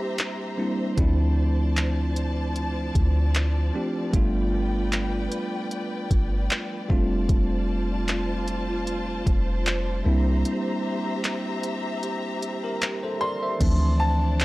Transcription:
0.00 0.54 G3 medium
0.00 0.54 A#3 medium
0.00 0.55 C4 medium
0.00 0.55 D4 medium
0.00 0.55 E4 medium
0.00 0.94 G4 medium
0.00 4.09 C5 medium
0.00 0.94 E5 medium
0.00 0.94 A#5 medium
0.18 clap loud
0.18 closed hi-hat medium
0.58 0.97 G3 medium
0.58 0.98 A#3 soft
0.58 0.97 C4 soft
0.58 0.98 D4 soft
0.58 0.98 E4 medium
0.96 2.91 D2 loud
0.96 3.69 F3 medium
0.96 6.86 F3 medium
0.96 3.70 A3 medium
0.96 3.70 C4 medium
0.96 3.71 D4 medium
0.96 3.71 E4 medium
0.96 10.02 D5 medium
0.96 4.11 A5 medium
0.96 kick loud
0.96 closed hi-hat medium
1.77 clap loud
1.77 closed hi-hat medium
2.16 closed hi-hat medium
2.56 closed hi-hat medium
2.95 3.71 D2 loud
2.95 kick medium
2.95 closed hi-hat medium
3.35 clap loud
3.35 closed hi-hat medium
3.74 4.13 F3 medium
3.74 4.12 A3 soft
3.74 4.14 C4 soft
3.74 4.14 D4 medium
3.74 4.14 G4 medium
4.12 5.28 G1 loud
4.12 6.85 G3 medium
4.12 6.86 A3 medium
4.12 6.86 B3 medium
4.12 6.86 D4 medium
4.12 6.87 F4 medium
4.12 6.87 B4 medium
4.12 6.87 G5 medium
4.12 kick loud
4.12 closed hi-hat medium
4.92 clap loud
4.92 closed hi-hat medium
5.32 closed hi-hat medium
5.71 closed hi-hat medium
6.11 6.49 G1 medium
6.11 kick medium
6.11 closed hi-hat medium
6.50 clap loud
6.50 closed hi-hat medium
6.88 7.28 F1 loud
6.88 10.01 G3 medium
6.88 10.01 A3 medium
6.88 10.02 C4 medium
6.88 10.02 D4 medium
6.88 10.02 F4 medium
6.88 13.57 C5 medium
6.88 10.02 A5 medium
6.88 kick medium
7.29 9.23 F1 loud
7.29 kick loud
7.29 closed hi-hat medium
8.08 clap loud
8.08 closed hi-hat medium
8.48 closed hi-hat medium
8.87 closed hi-hat medium
9.27 10.02 F1 loud
9.27 kick medium
9.27 closed hi-hat medium
9.66 clap loud
9.66 closed hi-hat medium
10.04 10.44 C2 medium
10.04 13.17 G3 medium
10.04 13.17 A#3 medium
10.04 13.17 C4 medium
10.04 13.18 D4 medium
10.04 13.18 E4 medium
10.04 13.57 G4 medium
10.04 13.57 E5 medium
10.04 13.57 A#5 medium
10.45 closed hi-hat medium
11.24 clap medium
11.24 closed hi-hat medium
11.63 closed hi-hat medium
12.03 closed hi-hat medium
12.42 closed hi-hat medium
12.64 13.01 G4 medium
12.64 13.01 A#4 medium
12.82 clap loud
12.82 closed hi-hat medium
13.03 13.21 A4 medium
13.03 13.20 C5 medium
13.21 13.42 A#4 medium
13.21 13.42 D5 medium
13.21 13.96 C6 loud
13.43 13.80 C5 medium
13.43 13.80 E5 medium
13.59 14.45 D2 loud
13.59 14.45 E3 medium
13.59 14.45 F3 medium
13.59 14.45 A3 medium
13.59 14.45 C4 medium
13.59 14.45 D4 medium
13.59 14.45 C5 medium
13.59 14.45 D5 medium
13.59 14.45 A5 medium
13.59 kick loud
13.59 closed hi-hat medium
13.59 crash medium
14.00 14.45 A5 loud
14.40 clap loud
14.40 closed hi-hat medium

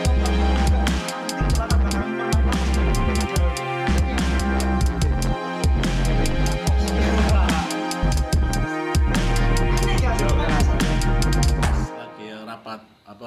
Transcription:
0.00 1.67 F3 medium
0.00 1.67 C4 medium
0.00 1.67 D#4 medium
0.00 1.67 G#4 medium
0.00 1.67 G5 medium
0.05 kick loud
0.05 closed hi-hat medium
0.16 0.97 C2 medium
0.26 closed hi-hat medium
0.57 snare soft
0.67 kick loud
0.67 closed hi-hat medium
0.88 snare loud
0.88 closed hi-hat medium
1.08 closed hi-hat medium
1.29 closed hi-hat medium
1.40 1.59 G1 loud
1.50 kick medium
1.50 closed hi-hat soft
1.55 closed hi-hat medium
1.70 2.00 C2 medium
1.70 4.98 C3 medium
1.70 8.29 C4 medium
1.70 4.98 F4 medium
1.70 4.98 G4 medium
1.70 11.60 G5 medium
1.70 kick loud
1.70 closed hi-hat medium
1.91 closed hi-hat soft
2.33 kick loud
2.33 closed hi-hat medium
2.43 3.04 C2 loud
2.53 snare loud
2.53 closed hi-hat medium
2.74 closed hi-hat medium
2.95 closed hi-hat medium
3.05 3.24 C#2 loud
3.15 closed hi-hat soft
3.21 closed hi-hat medium
3.36 kick loud
3.36 closed hi-hat medium
3.57 closed hi-hat soft
3.88 4.17 C2 loud
3.88 snare soft
3.98 kick loud
3.98 closed hi-hat medium
4.19 4.38 C2 loud
4.19 snare loud
4.19 closed hi-hat medium
4.39 4.79 C2 loud
4.39 closed hi-hat soft
4.60 closed hi-hat medium
4.81 5.00 A#1 medium
4.81 kick medium
4.81 closed hi-hat soft
4.86 closed hi-hat medium
5.02 5.31 F1 loud
5.02 8.29 F3 medium
5.02 11.60 D#4 medium
5.02 8.29 G#4 medium
5.02 kick loud
5.02 closed hi-hat medium
5.22 closed hi-hat soft
5.64 kick loud
5.64 closed hi-hat soft
5.74 6.35 F1 loud
5.84 snare loud
5.84 closed hi-hat medium
6.05 closed hi-hat soft
6.26 closed hi-hat medium
6.36 6.55 G1 loud
6.46 open hi-hat medium
6.52 closed hi-hat medium
6.67 kick loud
6.67 closed hi-hat medium
6.78 7.59 C2 medium
6.88 closed hi-hat soft
7.19 snare soft
7.29 kick loud
7.29 closed hi-hat soft
7.50 snare loud
7.50 closed hi-hat medium
7.71 closed hi-hat medium
7.91 closed hi-hat medium
8.02 8.21 G1 loud
8.12 kick medium
8.12 open hi-hat medium
8.17 closed hi-hat medium
8.33 8.62 D#1 loud
8.33 11.60 D#3 medium
8.33 11.60 F4 medium
8.33 11.60 A#4 medium
8.33 kick loud
8.33 closed hi-hat medium
8.53 closed hi-hat soft
8.95 kick loud
8.95 closed hi-hat medium
9.05 9.48 D#1 loud
9.15 snare loud
9.15 closed hi-hat medium
9.36 closed hi-hat medium
9.48 9.66 D1 loud
9.57 closed hi-hat medium
9.67 9.86 F1 loud
9.77 open hi-hat medium
9.83 closed hi-hat medium
9.88 10.31 D#1 loud
9.98 kick loud
9.98 closed hi-hat medium
10.19 closed hi-hat medium
10.29 10.48 D1 loud
10.29 kick medium
10.29 closed hi-hat soft
10.50 10.79 D#1 loud
10.50 snare soft
10.60 kick loud
10.60 closed hi-hat medium
10.81 11.00 F1 loud
10.81 snare loud
10.81 closed hi-hat medium
11.02 11.21 D#1 loud
11.02 closed hi-hat medium
11.22 11.62 G1 loud
11.22 closed hi-hat medium
11.33 closed hi-hat soft
11.43 kick medium
11.43 open hi-hat medium
11.48 closed hi-hat medium
11.64 11.83 F1 loud
11.64 11.83 F3 medium
11.64 11.83 C4 medium
11.64 11.83 D#4 medium
11.64 11.83 G#4 medium
11.64 11.83 G5 medium
11.64 kick loud
11.64 clap medium

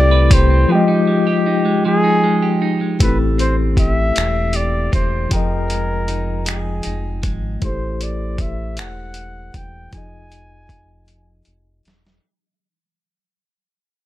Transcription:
0.00 0.66 C2 loud
0.00 0.65 A3 medium
0.00 0.76 A3 medium
0.00 0.50 C4 medium
0.00 0.68 C4 loud
0.00 0.66 E4 medium
0.00 0.30 G4 medium
0.00 0.66 G4 medium
0.00 0.67 A4 medium
0.00 0.10 B4 medium
0.00 0.34 D5 loud
0.11 0.77 B4 medium
0.31 1.10 G4 medium
0.31 0.73 C5 loud
0.31 kick medium
0.31 closed hi-hat medium
0.50 0.88 C4 medium
0.68 2.96 F3 medium
0.68 1.84 F3 medium
0.68 2.96 F4 medium
0.68 1.86 G4 medium
0.68 2.97 G5 medium
0.74 2.98 G#3 medium
0.74 2.99 D#5 medium
0.88 1.45 D#4 medium
1.07 1.64 G#3 medium
1.27 2.42 G4 medium
1.46 2.03 D#4 medium
1.65 2.23 G#3 medium
1.85 3.08 F3 medium
1.85 2.59 G#4 loud
2.04 2.61 D#4 medium
2.24 2.80 G#3 medium
2.42 3.77 G4 medium
2.62 3.08 D#4 medium
2.81 3.00 G#3 medium
2.99 4.12 A1 medium
2.99 5.26 A3 medium
2.99 5.31 A3 medium
2.99 5.27 E4 medium
2.99 5.28 G4 medium
2.99 3.18 B4 medium
2.99 kick loud
2.99 closed hi-hat medium
3.04 5.30 C4 medium
3.04 5.29 A4 medium
3.38 4.15 C4 soft
3.38 3.56 C5 medium
3.38 closed hi-hat soft
3.77 4.53 G4 medium
3.77 4.57 E5 loud
3.77 kick medium
3.77 closed hi-hat soft
4.15 4.89 E1 medium
4.15 4.92 C4 medium
4.15 finger snap medium
4.15 closed hi-hat medium
4.53 5.73 G4 medium
4.53 4.93 D5 medium
4.53 closed hi-hat soft
4.92 5.28 E1 medium
4.92 6.07 C4 medium
4.92 5.29 C5 medium
4.92 kick medium
4.92 closed hi-hat medium
5.29 6.81 F1 medium
5.29 7.57 F3 medium
5.29 7.62 F3 medium
5.29 7.58 F4 medium
5.29 7.59 G5 medium
5.29 kick loud
5.29 closed hi-hat medium
5.33 7.59 G#4 medium
5.33 6.43 A#4 loud
5.33 7.60 D#5 medium
5.70 6.45 G#3 soft
5.70 closed hi-hat soft
6.08 6.83 D#4 medium
6.08 closed hi-hat soft
6.46 7.21 G#3 soft
6.46 7.20 G#4 medium
6.46 finger snap medium
6.46 closed hi-hat medium
6.83 7.26 F1 medium
6.83 7.69 D#4 medium
6.83 closed hi-hat soft
7.23 7.58 G#1 medium
7.23 7.69 G#3 medium
7.23 kick medium
7.23 closed hi-hat soft
7.60 8.80 A1 loud
7.60 9.88 A3 medium
7.60 9.89 E4 medium
7.60 9.89 G4 medium
7.60 8.04 C5 medium
7.60 kick loud
7.60 closed hi-hat medium
7.65 9.90 A4 medium
7.65 9.91 C5 medium
8.01 8.42 D5 medium
8.01 closed hi-hat soft
8.38 8.80 E5 medium
8.38 kick medium
8.38 closed hi-hat soft
8.77 9.51 E1 medium
8.77 9.57 F#5 medium
8.77 finger snap loud
8.77 closed hi-hat medium
9.14 closed hi-hat soft
9.54 9.89 E1 medium
9.54 9.93 G5 medium
9.54 kick medium
9.54 closed hi-hat soft
9.91 11.43 F1 medium
9.91 12.18 F3 medium
9.91 12.20 D#4 soft
9.91 12.19 F4 soft
9.91 11.43 G#5 loud
9.91 kick medium
9.91 closed hi-hat medium
9.96 12.21 G#4 medium
9.96 12.22 D#5 medium
10.32 closed hi-hat soft
10.69 kick medium
10.69 closed hi-hat soft
11.08 closed hi-hat medium
11.45 11.82 F1 medium
11.45 closed hi-hat soft
11.85 12.20 E1 medium
11.85 snare medium
11.85 closed hi-hat soft
12.07 snare medium

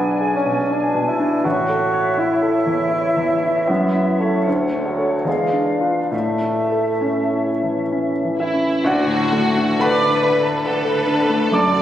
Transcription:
0.00 1.41 B1 medium
0.00 0.30 B3 medium
0.00 0.36 D4 soft
0.00 0.20 G#4 soft
0.00 0.11 D5 soft
0.00 1.42 D5 soft
0.00 1.42 G#5 soft
0.20 0.60 G#4 soft
0.35 0.73 C#4 medium
0.45 0.85 B2 soft
0.70 1.09 D4 soft
0.70 1.10 D4 medium
0.94 1.34 B2 soft
1.09 1.46 E4 medium
1.19 1.45 D4 soft
1.45 3.65 A1 medium
1.45 2.21 F#4 medium
1.45 5.28 C#5 medium
1.45 4.44 E5 soft
1.69 2.09 A4 soft
1.93 2.32 C#5 soft
2.17 2.57 E4 soft
2.17 3.70 E4 medium
2.42 2.82 A4 soft
2.66 3.07 E2 soft
2.93 3.33 E4 soft
3.17 3.58 E2 soft
3.43 3.69 E4 soft
3.68 4.45 F#2 medium
3.68 4.22 B3 medium
3.95 4.36 E4 soft
4.20 4.73 A3 medium
4.20 4.44 A4 soft
4.20 4.44 C#5 soft
4.46 5.24 D2 medium
4.46 5.26 F#5 soft
4.72 4.88 A3 soft
4.72 5.15 D4 soft
4.86 5.26 F#3 medium
4.98 5.23 A4 soft
4.98 5.23 C#5 soft
5.25 6.09 E2 soft
5.25 5.81 G#3 medium
5.25 6.70 D5 soft
5.25 6.11 F5 soft
5.52 6.00 D4 soft
5.81 6.09 F4 soft
5.81 6.09 B4 soft
6.11 8.81 A2 soft
6.11 7.90 A3 medium
6.11 8.44 E5 soft
6.41 6.90 E4 soft
6.72 7.20 A4 soft
7.01 7.50 C#4 soft
7.01 8.44 C#5 soft
7.32 7.81 E4 soft
7.62 8.11 E3 soft
7.92 8.42 C#4 soft
8.24 8.74 E3 soft
8.39 8.82 E4 medium
8.39 8.82 E4 soft
8.39 8.83 E4 soft
8.39 8.82 E5 soft
8.53 8.85 C#4 soft
8.84 11.48 D2 medium
8.84 9.70 D2 medium
8.84 9.70 D3 medium
8.84 9.80 F#4 medium
8.84 9.81 F#4 medium
8.84 9.78 F#4 medium
8.84 9.77 D5 medium
8.84 9.77 F#5 medium
9.06 9.47 A2 soft
9.32 9.71 A3 soft
9.57 9.93 D4 soft
9.80 10.56 D2 medium
9.80 10.56 D3 medium
9.80 10.15 A4 medium
9.80 10.65 B4 medium
9.80 10.61 B4 medium
9.80 10.66 B4 medium
9.80 10.21 D5 medium
9.80 10.62 F#5 medium
9.80 10.61 B5 medium
10.01 10.35 D4 medium
10.23 10.66 A4 medium
10.23 10.56 D5 medium
10.43 10.64 A5 medium
10.65 11.44 D2 medium
10.65 11.43 D3 medium
10.65 11.53 A4 medium
10.65 10.83 A4 soft
10.65 11.52 A4 medium
10.65 11.53 B4 medium
10.65 10.99 D5 medium
10.65 11.50 F#5 soft
10.65 11.49 A5 medium
10.85 11.21 A4 medium
11.06 11.43 D4 medium
11.29 11.52 A3 soft
11.52 11.81 F#1 medium
11.52 11.81 F#2 medium
11.52 11.81 A4 medium
11.52 11.81 D5 loud
11.52 11.81 D5 medium
11.52 11.81 A5 medium
11.52 11.81 D6 medium
11.73 11.81 F#3 soft

